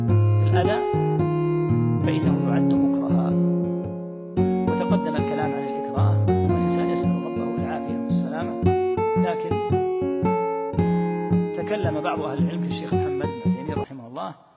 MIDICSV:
0, 0, Header, 1, 3, 480
1, 0, Start_track
1, 0, Tempo, 534283
1, 83, Time_signature, 4, 2, 24, 8
1, 12435, End_track
2, 0, Start_track
2, 0, Title_t, "Steel-string acoustic guitar"
2, 0, Program_c, 0, 25
2, 0, Note_on_c, 0, 56, 58
2, 72, Note_on_c, 0, 44, 76
2, 85, Note_on_c, 0, 65, 99
2, 470, Note_on_c, 0, 66, 90
2, 497, Note_off_c, 0, 56, 0
2, 549, Note_off_c, 0, 44, 0
2, 564, Note_off_c, 0, 65, 0
2, 582, Note_on_c, 0, 68, 102
2, 838, Note_on_c, 0, 51, 59
2, 1044, Note_off_c, 0, 66, 0
2, 1052, Note_off_c, 0, 68, 0
2, 1071, Note_on_c, 0, 65, 96
2, 1517, Note_on_c, 0, 46, 63
2, 1799, Note_off_c, 0, 46, 0
2, 1803, Note_on_c, 0, 48, 57
2, 1831, Note_on_c, 0, 63, 84
2, 1994, Note_off_c, 0, 48, 0
2, 1997, Note_off_c, 0, 51, 0
2, 1998, Note_on_c, 0, 49, 76
2, 2004, Note_on_c, 0, 53, 50
2, 2008, Note_on_c, 0, 56, 50
2, 2013, Note_off_c, 0, 63, 0
2, 2016, Note_off_c, 0, 65, 0
2, 2036, Note_on_c, 0, 61, 84
2, 2473, Note_off_c, 0, 49, 0
2, 2767, Note_off_c, 0, 53, 0
2, 2780, Note_on_c, 0, 53, 59
2, 2961, Note_off_c, 0, 56, 0
2, 2971, Note_on_c, 0, 56, 48
2, 3253, Note_off_c, 0, 56, 0
2, 3269, Note_on_c, 0, 56, 45
2, 3904, Note_off_c, 0, 53, 0
2, 3922, Note_on_c, 0, 42, 74
2, 3925, Note_on_c, 0, 66, 89
2, 3930, Note_off_c, 0, 61, 0
2, 3930, Note_on_c, 0, 54, 51
2, 3932, Note_off_c, 0, 56, 0
2, 3936, Note_on_c, 0, 58, 50
2, 3944, Note_on_c, 0, 61, 53
2, 4196, Note_off_c, 0, 66, 0
2, 4199, Note_on_c, 0, 70, 98
2, 4363, Note_off_c, 0, 42, 0
2, 4386, Note_off_c, 0, 54, 0
2, 4397, Note_on_c, 0, 54, 61
2, 4652, Note_off_c, 0, 70, 0
2, 4656, Note_on_c, 0, 68, 92
2, 4840, Note_off_c, 0, 54, 0
2, 4870, Note_on_c, 0, 49, 64
2, 4872, Note_off_c, 0, 61, 0
2, 4876, Note_on_c, 0, 61, 47
2, 5317, Note_off_c, 0, 49, 0
2, 5359, Note_on_c, 0, 44, 63
2, 5632, Note_off_c, 0, 68, 0
2, 5639, Note_on_c, 0, 66, 104
2, 5644, Note_off_c, 0, 44, 0
2, 5648, Note_on_c, 0, 42, 61
2, 5782, Note_off_c, 0, 61, 0
2, 5786, Note_on_c, 0, 63, 75
2, 5826, Note_off_c, 0, 58, 0
2, 5826, Note_off_c, 0, 66, 0
2, 5830, Note_on_c, 0, 65, 106
2, 5839, Note_off_c, 0, 63, 0
2, 5842, Note_off_c, 0, 42, 0
2, 5846, Note_on_c, 0, 41, 71
2, 5853, Note_on_c, 0, 53, 52
2, 5858, Note_on_c, 0, 58, 49
2, 5870, Note_on_c, 0, 61, 49
2, 6285, Note_off_c, 0, 41, 0
2, 6305, Note_off_c, 0, 65, 0
2, 6309, Note_off_c, 0, 53, 0
2, 6318, Note_on_c, 0, 65, 88
2, 6319, Note_on_c, 0, 53, 60
2, 6601, Note_off_c, 0, 58, 0
2, 6612, Note_on_c, 0, 58, 46
2, 6762, Note_off_c, 0, 53, 0
2, 6804, Note_on_c, 0, 41, 63
2, 6807, Note_off_c, 0, 61, 0
2, 6811, Note_on_c, 0, 61, 46
2, 7072, Note_off_c, 0, 58, 0
2, 7083, Note_on_c, 0, 58, 48
2, 7244, Note_off_c, 0, 41, 0
2, 7274, Note_on_c, 0, 53, 61
2, 7550, Note_off_c, 0, 65, 0
2, 7561, Note_on_c, 0, 65, 46
2, 7719, Note_off_c, 0, 53, 0
2, 7736, Note_off_c, 0, 58, 0
2, 7743, Note_off_c, 0, 61, 0
2, 7747, Note_on_c, 0, 42, 76
2, 7758, Note_off_c, 0, 65, 0
2, 7778, Note_on_c, 0, 66, 106
2, 8056, Note_off_c, 0, 66, 0
2, 8060, Note_on_c, 0, 69, 98
2, 8195, Note_off_c, 0, 42, 0
2, 8227, Note_on_c, 0, 54, 58
2, 8534, Note_off_c, 0, 69, 0
2, 8543, Note_on_c, 0, 68, 96
2, 8675, Note_off_c, 0, 54, 0
2, 8711, Note_on_c, 0, 49, 63
2, 8727, Note_off_c, 0, 68, 0
2, 8731, Note_on_c, 0, 66, 91
2, 8995, Note_on_c, 0, 61, 47
2, 9157, Note_off_c, 0, 49, 0
2, 9184, Note_on_c, 0, 54, 63
2, 9203, Note_off_c, 0, 66, 0
2, 9207, Note_on_c, 0, 69, 93
2, 9633, Note_off_c, 0, 69, 0
2, 9634, Note_off_c, 0, 54, 0
2, 9641, Note_on_c, 0, 70, 77
2, 9651, Note_off_c, 0, 61, 0
2, 9676, Note_on_c, 0, 41, 76
2, 9682, Note_on_c, 0, 53, 51
2, 9685, Note_off_c, 0, 70, 0
2, 9687, Note_on_c, 0, 56, 52
2, 9689, Note_on_c, 0, 68, 102
2, 9692, Note_on_c, 0, 63, 51
2, 10119, Note_off_c, 0, 41, 0
2, 10144, Note_off_c, 0, 53, 0
2, 10155, Note_on_c, 0, 53, 64
2, 10161, Note_off_c, 0, 68, 0
2, 10172, Note_on_c, 0, 68, 83
2, 10425, Note_off_c, 0, 56, 0
2, 10436, Note_on_c, 0, 56, 43
2, 10599, Note_off_c, 0, 53, 0
2, 10627, Note_off_c, 0, 63, 0
2, 10628, Note_on_c, 0, 48, 61
2, 10638, Note_on_c, 0, 63, 48
2, 10918, Note_off_c, 0, 56, 0
2, 10929, Note_on_c, 0, 56, 47
2, 11075, Note_off_c, 0, 48, 0
2, 11126, Note_off_c, 0, 68, 0
2, 11126, Note_on_c, 0, 53, 58
2, 11417, Note_on_c, 0, 68, 47
2, 11564, Note_off_c, 0, 53, 0
2, 11575, Note_off_c, 0, 63, 0
2, 11582, Note_off_c, 0, 68, 0
2, 11601, Note_off_c, 0, 56, 0
2, 11601, Note_on_c, 0, 42, 76
2, 11608, Note_on_c, 0, 66, 97
2, 11886, Note_off_c, 0, 66, 0
2, 11890, Note_on_c, 0, 70, 98
2, 12041, Note_off_c, 0, 42, 0
2, 12084, Note_on_c, 0, 54, 59
2, 12283, Note_off_c, 0, 70, 0
2, 12294, Note_on_c, 0, 70, 69
2, 12360, Note_off_c, 0, 70, 0
2, 12363, Note_on_c, 0, 68, 89
2, 12435, Note_off_c, 0, 54, 0
2, 12435, Note_off_c, 0, 68, 0
2, 12435, End_track
3, 0, Start_track
3, 0, Title_t, "Muted steel-string acoustic guitar strokes"
3, 558, Note_on_c, 9, 29, 60
3, 648, Note_off_c, 9, 29, 0
3, 2480, Note_on_c, 9, 29, 59
3, 2570, Note_off_c, 9, 29, 0
3, 3448, Note_on_c, 9, 29, 62
3, 3538, Note_off_c, 9, 29, 0
3, 12435, End_track
0, 0, End_of_file